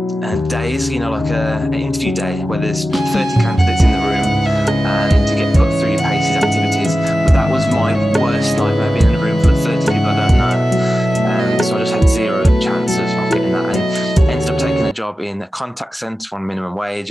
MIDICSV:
0, 0, Header, 1, 5, 480
1, 0, Start_track
1, 0, Key_signature, 4, "minor"
1, 0, Tempo, 870827
1, 172, Time_signature, 4, 2, 24, 8
1, 4013, Tempo, 862069
1, 8262, End_track
2, 0, Start_track
2, 0, Title_t, "Violin"
2, 0, Program_c, 0, 40
2, 1616, Note_on_c, 0, 80, 75
2, 1954, Note_off_c, 0, 80, 0
2, 1976, Note_on_c, 0, 78, 76
2, 2456, Note_on_c, 0, 76, 74
2, 2465, Note_off_c, 0, 78, 0
2, 2575, Note_on_c, 0, 75, 73
2, 2584, Note_off_c, 0, 76, 0
2, 3060, Note_on_c, 0, 73, 83
2, 3068, Note_off_c, 0, 75, 0
2, 3301, Note_on_c, 0, 78, 81
2, 3309, Note_off_c, 0, 73, 0
2, 3777, Note_on_c, 0, 76, 83
2, 3786, Note_off_c, 0, 78, 0
2, 4386, Note_on_c, 0, 73, 72
2, 4395, Note_off_c, 0, 76, 0
2, 4507, Note_on_c, 0, 75, 67
2, 4516, Note_off_c, 0, 73, 0
2, 4741, Note_off_c, 0, 75, 0
2, 4748, Note_on_c, 0, 71, 76
2, 5471, Note_on_c, 0, 78, 76
2, 5479, Note_off_c, 0, 71, 0
2, 5821, Note_on_c, 0, 76, 77
2, 5829, Note_off_c, 0, 78, 0
2, 6302, Note_on_c, 0, 75, 73
2, 6310, Note_off_c, 0, 76, 0
2, 6425, Note_on_c, 0, 73, 72
2, 6434, Note_off_c, 0, 75, 0
2, 6906, Note_on_c, 0, 71, 76
2, 6914, Note_off_c, 0, 73, 0
2, 7136, Note_off_c, 0, 71, 0
2, 7139, Note_on_c, 0, 69, 70
2, 7380, Note_on_c, 0, 71, 73
2, 7389, Note_off_c, 0, 69, 0
2, 7617, Note_on_c, 0, 75, 68
2, 7625, Note_off_c, 0, 71, 0
2, 7854, Note_on_c, 0, 73, 72
2, 7862, Note_off_c, 0, 75, 0
2, 8262, Note_off_c, 0, 73, 0
2, 8262, End_track
3, 0, Start_track
3, 0, Title_t, "Harmonium"
3, 0, Program_c, 1, 20
3, 2091, Note_on_c, 1, 64, 54
3, 2091, Note_on_c, 1, 71, 63
3, 2092, Note_on_c, 1, 49, 62
3, 2092, Note_on_c, 1, 56, 51
3, 3991, Note_off_c, 1, 71, 0
3, 4016, Note_on_c, 1, 73, 65
3, 5669, Note_off_c, 1, 49, 0
3, 5669, Note_off_c, 1, 56, 0
3, 5678, Note_off_c, 1, 73, 0
3, 5692, Note_on_c, 1, 54, 57
3, 5695, Note_on_c, 1, 69, 65
3, 5696, Note_on_c, 1, 47, 58
3, 7825, Note_off_c, 1, 64, 0
3, 7827, Note_off_c, 1, 54, 0
3, 7829, Note_off_c, 1, 47, 0
3, 7843, Note_on_c, 1, 49, 51
3, 7846, Note_on_c, 1, 66, 56
3, 7849, Note_on_c, 1, 39, 65
3, 8262, Note_off_c, 1, 39, 0
3, 8262, Note_off_c, 1, 49, 0
3, 8262, Note_off_c, 1, 66, 0
3, 8262, Note_off_c, 1, 69, 0
3, 8262, End_track
4, 0, Start_track
4, 0, Title_t, "Felt piano"
4, 0, Program_c, 2, 0
4, 0, Control_c, 2, 64, 127
4, 0, Note_on_c, 2, 54, 54
4, 0, Note_on_c, 2, 57, 46
4, 0, Note_on_c, 2, 64, 45
4, 151, Note_off_c, 2, 57, 0
4, 160, Note_off_c, 2, 64, 0
4, 167, Note_off_c, 2, 54, 0
4, 175, Note_on_c, 2, 39, 55
4, 179, Control_c, 2, 64, 0
4, 270, Control_c, 2, 64, 127
4, 410, Note_on_c, 2, 49, 44
4, 648, Note_on_c, 2, 51, 42
4, 881, Note_off_c, 2, 49, 0
4, 889, Note_on_c, 2, 49, 44
4, 1131, Note_on_c, 2, 54, 48
4, 1361, Note_off_c, 2, 51, 0
4, 1369, Note_on_c, 2, 51, 41
4, 1604, Note_off_c, 2, 49, 0
4, 1612, Note_on_c, 2, 49, 41
4, 1842, Note_off_c, 2, 54, 0
4, 1850, Note_on_c, 2, 54, 46
4, 2071, Note_off_c, 2, 51, 0
4, 2074, Note_off_c, 2, 39, 0
4, 2080, Note_off_c, 2, 49, 0
4, 2086, Note_off_c, 2, 54, 0
4, 2094, Note_on_c, 2, 37, 54
4, 2102, Control_c, 2, 64, 0
4, 2196, Control_c, 2, 64, 127
4, 2332, Note_on_c, 2, 44, 41
4, 2574, Note_on_c, 2, 49, 43
4, 2807, Note_off_c, 2, 44, 0
4, 2816, Note_on_c, 2, 44, 43
4, 3059, Note_on_c, 2, 52, 43
4, 3294, Note_off_c, 2, 49, 0
4, 3302, Note_on_c, 2, 49, 44
4, 3527, Note_off_c, 2, 44, 0
4, 3535, Note_on_c, 2, 44, 39
4, 3771, Note_off_c, 2, 52, 0
4, 3779, Note_on_c, 2, 52, 43
4, 3990, Note_off_c, 2, 37, 0
4, 4015, Note_on_c, 2, 32, 55
4, 4234, Note_off_c, 2, 49, 0
4, 4247, Note_off_c, 2, 44, 0
4, 4256, Note_on_c, 2, 44, 43
4, 4495, Note_on_c, 2, 49, 41
4, 4715, Note_off_c, 2, 52, 0
4, 4727, Note_off_c, 2, 44, 0
4, 4735, Note_on_c, 2, 44, 48
4, 4972, Note_on_c, 2, 52, 46
4, 5206, Note_off_c, 2, 49, 0
4, 5214, Note_on_c, 2, 49, 44
4, 5444, Note_off_c, 2, 44, 0
4, 5453, Note_on_c, 2, 44, 45
4, 5670, Note_off_c, 2, 52, 0
4, 5672, Note_off_c, 2, 32, 0
4, 5679, Note_off_c, 2, 49, 0
4, 5685, Note_off_c, 2, 44, 0
4, 5686, Note_on_c, 2, 47, 57
4, 5701, Control_c, 2, 64, 0
4, 5793, Control_c, 2, 64, 127
4, 5925, Note_on_c, 2, 54, 48
4, 6166, Note_on_c, 2, 57, 46
4, 6396, Note_off_c, 2, 54, 0
4, 6404, Note_on_c, 2, 54, 38
4, 6642, Note_on_c, 2, 64, 49
4, 6881, Note_off_c, 2, 57, 0
4, 6889, Note_on_c, 2, 57, 47
4, 7123, Note_off_c, 2, 54, 0
4, 7131, Note_on_c, 2, 54, 44
4, 7358, Note_off_c, 2, 64, 0
4, 7366, Note_on_c, 2, 64, 46
4, 7584, Note_off_c, 2, 47, 0
4, 7595, Note_off_c, 2, 54, 0
4, 7604, Note_on_c, 2, 54, 50
4, 7825, Note_off_c, 2, 57, 0
4, 7832, Note_off_c, 2, 64, 0
4, 7838, Note_off_c, 2, 54, 0
4, 7845, Note_on_c, 2, 39, 54
4, 7856, Control_c, 2, 64, 0
4, 7968, Control_c, 2, 64, 127
4, 8082, Note_on_c, 2, 49, 45
4, 8262, Note_off_c, 2, 39, 0
4, 8262, Note_off_c, 2, 49, 0
4, 8262, End_track
5, 0, Start_track
5, 0, Title_t, "Drums"
5, 1621, Note_on_c, 9, 38, 45
5, 1676, Note_off_c, 9, 38, 0
5, 1732, Note_on_c, 9, 48, 55
5, 1787, Note_off_c, 9, 48, 0
5, 1852, Note_on_c, 9, 45, 69
5, 1907, Note_off_c, 9, 45, 0
5, 1972, Note_on_c, 9, 43, 66
5, 2027, Note_off_c, 9, 43, 0
5, 2093, Note_on_c, 9, 42, 75
5, 2095, Note_on_c, 9, 36, 95
5, 2149, Note_off_c, 9, 42, 0
5, 2150, Note_off_c, 9, 36, 0
5, 2334, Note_on_c, 9, 42, 57
5, 2389, Note_off_c, 9, 42, 0
5, 2573, Note_on_c, 9, 42, 68
5, 2578, Note_on_c, 9, 37, 77
5, 2628, Note_off_c, 9, 42, 0
5, 2633, Note_off_c, 9, 37, 0
5, 2814, Note_on_c, 9, 42, 52
5, 2817, Note_on_c, 9, 36, 70
5, 2870, Note_off_c, 9, 42, 0
5, 2872, Note_off_c, 9, 36, 0
5, 3056, Note_on_c, 9, 36, 73
5, 3056, Note_on_c, 9, 42, 70
5, 3111, Note_off_c, 9, 36, 0
5, 3111, Note_off_c, 9, 42, 0
5, 3295, Note_on_c, 9, 42, 62
5, 3350, Note_off_c, 9, 42, 0
5, 3535, Note_on_c, 9, 42, 63
5, 3543, Note_on_c, 9, 37, 96
5, 3590, Note_off_c, 9, 42, 0
5, 3598, Note_off_c, 9, 37, 0
5, 3773, Note_on_c, 9, 42, 67
5, 3828, Note_off_c, 9, 42, 0
5, 3895, Note_on_c, 9, 42, 48
5, 3950, Note_off_c, 9, 42, 0
5, 4012, Note_on_c, 9, 36, 93
5, 4012, Note_on_c, 9, 42, 75
5, 4068, Note_off_c, 9, 36, 0
5, 4068, Note_off_c, 9, 42, 0
5, 4254, Note_on_c, 9, 42, 54
5, 4310, Note_off_c, 9, 42, 0
5, 4493, Note_on_c, 9, 42, 62
5, 4497, Note_on_c, 9, 37, 84
5, 4548, Note_off_c, 9, 42, 0
5, 4553, Note_off_c, 9, 37, 0
5, 4735, Note_on_c, 9, 42, 48
5, 4791, Note_off_c, 9, 42, 0
5, 4973, Note_on_c, 9, 36, 73
5, 4976, Note_on_c, 9, 42, 80
5, 5029, Note_off_c, 9, 36, 0
5, 5031, Note_off_c, 9, 42, 0
5, 5213, Note_on_c, 9, 36, 73
5, 5213, Note_on_c, 9, 42, 66
5, 5269, Note_off_c, 9, 36, 0
5, 5269, Note_off_c, 9, 42, 0
5, 5450, Note_on_c, 9, 42, 70
5, 5459, Note_on_c, 9, 37, 84
5, 5506, Note_off_c, 9, 42, 0
5, 5515, Note_off_c, 9, 37, 0
5, 5690, Note_on_c, 9, 42, 63
5, 5691, Note_on_c, 9, 36, 82
5, 5745, Note_off_c, 9, 42, 0
5, 5746, Note_off_c, 9, 36, 0
5, 5811, Note_on_c, 9, 42, 46
5, 5866, Note_off_c, 9, 42, 0
5, 5929, Note_on_c, 9, 42, 71
5, 5985, Note_off_c, 9, 42, 0
5, 6168, Note_on_c, 9, 42, 57
5, 6224, Note_off_c, 9, 42, 0
5, 6412, Note_on_c, 9, 42, 67
5, 6417, Note_on_c, 9, 37, 85
5, 6467, Note_off_c, 9, 42, 0
5, 6472, Note_off_c, 9, 37, 0
5, 6653, Note_on_c, 9, 36, 70
5, 6653, Note_on_c, 9, 42, 50
5, 6708, Note_off_c, 9, 36, 0
5, 6709, Note_off_c, 9, 42, 0
5, 6890, Note_on_c, 9, 36, 78
5, 6892, Note_on_c, 9, 42, 76
5, 6946, Note_off_c, 9, 36, 0
5, 6948, Note_off_c, 9, 42, 0
5, 7130, Note_on_c, 9, 42, 66
5, 7185, Note_off_c, 9, 42, 0
5, 7370, Note_on_c, 9, 42, 68
5, 7378, Note_on_c, 9, 37, 91
5, 7425, Note_off_c, 9, 42, 0
5, 7434, Note_off_c, 9, 37, 0
5, 7608, Note_on_c, 9, 42, 70
5, 7664, Note_off_c, 9, 42, 0
5, 7728, Note_on_c, 9, 42, 49
5, 7784, Note_off_c, 9, 42, 0
5, 7845, Note_on_c, 9, 42, 72
5, 7848, Note_on_c, 9, 36, 87
5, 7901, Note_off_c, 9, 42, 0
5, 7904, Note_off_c, 9, 36, 0
5, 8088, Note_on_c, 9, 42, 62
5, 8143, Note_off_c, 9, 42, 0
5, 8262, End_track
0, 0, End_of_file